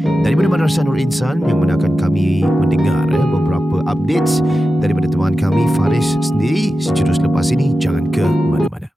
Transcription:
Already playing: D#3 F#3 G#3 C#4 F5
0.04 D#3 F#3 G#3 C#4 G#4 A#4
0.40 G#4
1.42 D#3 F#3 G#3 C#4 F4
2.42 D#3 A#3 B3 C#4 F#4
2.79 A#4
3.13 G#4
4.14 D#3 A#3 B3 C#4 F#4
4.50 F#4
5.50 D#3 F#3 A#3 C#4 F4 A#4
5.60 F#4
5.86 G#4
6.86 D#3 F#3 A#3 C#4 F#4
7.56 C#4 A#4
7.88 G#4
8.13 A#3 F#4
8.20 D#3 F#3 G#3 C#4 F4
8.24 A#4
8.60 G#4

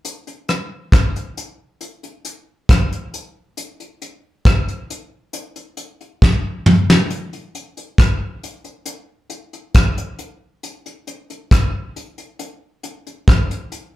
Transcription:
0.05 closed hi-hat
0.27 closed hi-hat
0.48 cross-stick, closed hi-hat
0.92 kick, cross-stick, closed hi-hat
1.16 closed hi-hat
1.37 closed hi-hat
1.81 closed hi-hat
2.03 closed hi-hat
2.25 closed hi-hat
2.69 kick, cross-stick, closed hi-hat
2.92 closed hi-hat
3.14 closed hi-hat
3.57 closed hi-hat
3.80 closed hi-hat
4.02 closed hi-hat
4.45 kick, cross-stick, closed hi-hat
4.68 closed hi-hat
4.90 closed hi-hat
5.33 closed hi-hat
5.56 closed hi-hat
5.77 closed hi-hat
6.01 closed hi-hat
6.22 kick, snare
6.66 mid tom
6.90 snare
7.10 closed hi-hat
7.33 closed hi-hat
7.55 closed hi-hat
7.77 closed hi-hat
7.98 kick, cross-stick, closed hi-hat
8.43 closed hi-hat
8.64 closed hi-hat
8.86 closed hi-hat
9.30 closed hi-hat
9.53 closed hi-hat
9.74 kick, cross-stick, closed hi-hat
9.97 closed hi-hat
10.19 closed hi-hat
10.63 closed hi-hat
10.86 closed hi-hat
11.07 closed hi-hat
11.30 closed hi-hat
11.51 kick, cross-stick, closed hi-hat
11.96 closed hi-hat
12.18 closed hi-hat
12.39 closed hi-hat
12.83 closed hi-hat
13.07 closed hi-hat
13.28 kick, cross-stick, closed hi-hat
13.51 closed hi-hat
13.72 closed hi-hat

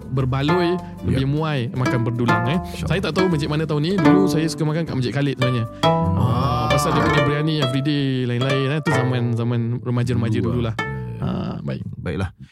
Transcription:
Already playing: A#2 D4 E4 F4 A4
0.48 F3 F4
0.99 E4
1.85 E4
2.28 F3 F4
3.18 E4
3.98 E4
4.05 D3 D4
5.42 D5
5.83 E3 E5
6.70 D5
6.91 F3 A3
6.96 A#3
7.00 D4 E4
7.06 F4 A4
7.13 A#4
7.17 D5
7.62 E5
8.41 E5
8.50 D5
8.87 A#4
8.91 A2 A4
10.79 A4

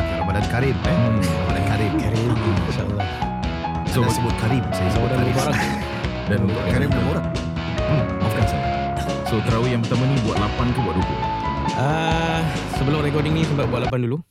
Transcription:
Already playing: E2 E3 B3 E4
0.00 E5
0.08 floor tom
0.17 E2 E3 B3 G#5
0.30 floor tom
0.39 E2 E3 B3 F#5, kick, snare
0.61 E3 B3 E4, floor tom
0.74 mid tom
0.82 F#2 A3 C#4 F#4 D#5, kick, floor tom, mid tom
0.96 mid tom
1.04 A3 C#4 C#5, floor tom
1.17 floor tom
1.25 A3 C#4 F#4
1.47 C#2 F3 G#3 C#4 F5, kick
1.69 F3 G#3 C#4, floor tom
1.81 floor tom
1.92 F3 G#3
2.03 floor tom
2.14 F3 G#3, snare
2.26 floor tom
2.36 F3 G#3 C#4, floor tom
2.46 mid tom
2.56 B1 F#3 B3 D#4, kick, floor tom, mid tom
2.68 mid tom
2.79 F#3 B3, floor tom
2.90 floor tom
2.99 F#3 B3 D#4 F#5
3.11 floor tom
3.21 B1 F#3 B3 G#5, kick
3.43 E2 E3 B3 E4, kick, floor tom
3.54 floor tom
3.64 E2 E3 B3 G#5
3.75 floor tom
3.86 F2 E3 B3, kick, snare
3.98 B5
4.07 E3 B3 E4 A5, floor tom
4.19 mid tom
4.29 F#2 A3 C#4 F#4, kick, floor tom, mid tom
4.41 mid tom
4.50 A3 C#4 F#5, floor tom
4.63 floor tom
4.72 A3 C#4 F#4 E5
4.86 F#5
4.93 C#2 F3 G#3 C#4 F5, kick
5.16 F3 G#3 C#4, floor tom
5.27 floor tom
5.38 F3 G#3 F#5
5.50 floor tom
5.59 F3 G#3 G#5, snare
5.70 floor tom
5.81 F3 G#3 C#4, floor tom
5.93 mid tom
6.04 B1 F#3 B3 D#4, kick, floor tom, mid tom
6.15 mid tom
6.26 F#3 B3, floor tom
6.37 floor tom
6.48 F#3 B3 D#4
6.58 floor tom
6.70 D#2 F#3 B3, kick
6.90 E2 E3 B3 E4 E5, kick, floor tom
7.03 floor tom
7.12 E2 E3 B3
7.24 floor tom
7.35 E2 E3 B3, kick, snare
7.56 E3 B3 E4, floor tom
7.68 mid tom
7.77 F#2 A3 C#4 F#4 D#5, kick, floor tom, mid tom
7.89 mid tom
7.99 A3 C#4 C#5, floor tom
8.09 floor tom
8.20 A3 C#4 F#4
8.40 C#2 F3 G#3 C#4 F5, kick
8.63 F3 G#3 C#4 F5, floor tom
8.74 floor tom
8.85 F3 G#3
8.97 floor tom
9.06 F3 G#3 C#5, snare
9.19 floor tom
9.26 F3 G#3 C#4 F#5, floor tom
9.39 mid tom
9.48 B1 F#3 B3 D#4, kick, snare
9.62 snare
9.72 F#3 B3
9.83 snare
9.93 A1 F#3 B3 D#4, snare
10.15 B1 F#3 B3, snare
10.26 snare
10.35 B1 F#3 B3 C#4 F#5, kick, floor tom, crash
10.48 floor tom
10.58 E2, kick, floor tom
10.69 floor tom
10.78 G#5
10.99 A1 E3 A3 A5, kick, mid tom
11.04 C#4
11.22 A5, floor tom
11.44 C#2 B5, floor tom
11.57 floor tom
11.65 A5, snare
11.90 floor tom
12.07 F#3 G#5, floor tom
12.11 B1 B3 C#4, kick
12.22 floor tom
12.29 F#5
12.33 G#1, floor tom
12.44 floor tom
12.55 snare
12.73 F#1 F#3 A3 F#5, kick
12.77 C#4
12.87 mid tom
12.98 F#1, floor tom
13.19 floor tom, mid tom
13.31 floor tom
13.42 snare
13.63 floor tom, mid tom
13.84 B1 F#3 B3 C#4 F#5, kick, floor tom

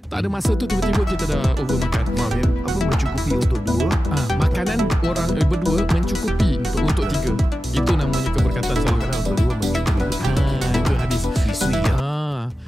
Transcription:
0.45 G3 B3 E4 B4, kick, closed hi-hat
0.70 E1 F#4, open hi-hat
0.82 G3 B3 E4 A4, closed hi-hat
0.94 kick, clap, closed hi-hat
1.07 E1 E5
1.19 E4, open hi-hat
1.32 G3 B3 E4 B4, closed hi-hat
1.44 E1 E4, kick, closed hi-hat
1.57 D4, closed hi-hat
1.69 E1 G3 B3 E4 B4, open hi-hat
1.82 E4, closed hi-hat
1.93 E3, kick, clap, closed hi-hat
2.06 E1 G3 B3 E4 B4, closed hi-hat
2.18 B4, open hi-hat
2.31 E1 G4, closed hi-hat
2.43 G3 B3 E4 B4, kick, closed hi-hat
2.68 E1 F#4, open hi-hat
2.81 G3 B3 E4 A4, closed hi-hat
2.93 kick, clap, closed hi-hat
3.06 E1 E5
3.18 E4, open hi-hat
3.30 G3 B3 E4 B4, closed hi-hat
3.42 E1 E4, kick, closed hi-hat
3.55 D4, closed hi-hat
3.67 E1 G3 B3 E4 B4, open hi-hat
3.80 E4, closed hi-hat
3.92 E3, kick, clap, closed hi-hat
4.05 E1 G3 B3 E4 B4, closed hi-hat
4.17 B4, open hi-hat
4.29 E1 G4, closed hi-hat
4.42 G3 B3 E4 B4, kick, closed hi-hat
4.66 E1 F#4, open hi-hat
4.79 G3 B3 E4 A4, closed hi-hat
4.91 kick, clap, closed hi-hat
5.04 E1 E5
5.16 E4, open hi-hat
5.29 G3 B3 E4 B4, closed hi-hat
5.41 E1 E4, kick, closed hi-hat
5.53 D4, closed hi-hat
5.66 E1 G3 B3 E4 B4, open hi-hat
5.78 E4, closed hi-hat
5.90 E3, kick, clap, closed hi-hat
6.03 E1 G3 B3 E4 B4, closed hi-hat
6.15 B4, open hi-hat
6.28 E1 G4, closed hi-hat
6.40 G3 B3 E4 B4, kick, closed hi-hat
6.65 E1 F#4, open hi-hat
6.77 G3 B3 E4 A4, closed hi-hat
6.89 kick, clap, closed hi-hat
7.02 E1 E5
7.14 E4, open hi-hat
7.27 G3 B3 E4 B4, closed hi-hat
7.39 D1 E4, kick, closed hi-hat
7.52 D4, closed hi-hat
7.64 B1, open hi-hat
7.76 G3 B3 E4 D5, closed hi-hat
7.88 B4, kick, clap, closed hi-hat
8.01 E1 G3 B3 E4 B4, closed hi-hat
8.13 E5, open hi-hat
8.26 E1 E4, closed hi-hat
8.38 G3 B3 D4 E4 B4, kick, closed hi-hat, tambourine
8.51 tambourine
8.63 E1 F#4, closed hi-hat, open hi-hat, tambourine
8.76 G3 B3 D4 E4 A4, closed hi-hat, tambourine
8.88 kick, snare, clap, closed hi-hat, tambourine
9.00 E1 E5, tambourine
9.13 E4, closed hi-hat, open hi-hat, tambourine
9.25 G3 B3 D4 B4, closed hi-hat, tambourine
9.37 E1 E4, kick, closed hi-hat, tambourine
9.50 D4, closed hi-hat, tambourine
9.62 E1 G3 B3 D4 B4, closed hi-hat, open hi-hat, tambourine
9.75 E4, closed hi-hat, tambourine
9.87 E3, kick, snare, clap, closed hi-hat, tambourine
10.00 E1 G3 B3 D4 B4, snare, closed hi-hat, tambourine
10.12 B4, closed hi-hat, open hi-hat, tambourine
10.24 E1 G4, closed hi-hat, tambourine
10.37 G3 B3 D4 E4 B4, kick, closed hi-hat, tambourine
10.49 tambourine
10.61 E1 F#4, closed hi-hat, open hi-hat, tambourine
10.74 G3 B3 D4 E4 A4, snare, closed hi-hat, tambourine
10.86 kick, snare, clap, closed hi-hat, tambourine
10.99 E1 E5, tambourine
11.11 E4, open hi-hat, tambourine
11.24 G3 B3 D4 B4, closed hi-hat, tambourine
11.36 E1 E4, kick, closed hi-hat, tambourine
11.48 D4, closed hi-hat, tambourine
11.61 E1 G3 B3 D4 B4, closed hi-hat, open hi-hat, tambourine
11.73 E4, closed hi-hat, tambourine
11.85 E3, kick, snare, clap, closed hi-hat, tambourine

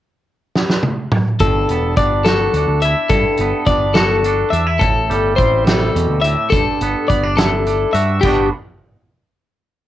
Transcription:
0.56 snare
0.70 snare
0.83 high tom
1.12 mid tom
1.39 G1 G2 A4, kick, closed hi-hat
1.68 E1 B3, closed hi-hat
1.97 G1 D4 D5, kick, closed hi-hat
2.25 F#4 A4, snare, closed hi-hat
2.53 D2 D4, closed hi-hat
2.68 D2
2.81 E4 E5, closed hi-hat
3.09 G2 A4, kick, closed hi-hat
3.37 G1 B3, closed hi-hat
3.66 G1 D4 D5, kick, closed hi-hat
3.94 F#4 A4, snare, closed hi-hat
4.24 D4, closed hi-hat
4.50 E2 D4 E5, closed hi-hat
4.67 E4
4.79 A1 A2 A4, kick, closed hi-hat
5.10 G1 G3, closed hi-hat
5.36 A1 C4 C5, kick, closed hi-hat
5.65 C3 A4, snare, closed hi-hat
5.95 E2 B2, closed hi-hat
6.09 D2
6.21 A2 E5, closed hi-hat
6.50 G1 G2 A4, kick, closed hi-hat
6.81 G1 B3, closed hi-hat
7.08 G1 B3 D5, kick, closed hi-hat
7.23 D4
7.37 E4 A4, snare, closed hi-hat
7.66 D4, closed hi-hat
7.93 G2 F#4 E5, closed hi-hat
8.21 G1 G2 D3 B3 G4, kick, crash
8.26 D4 F#4

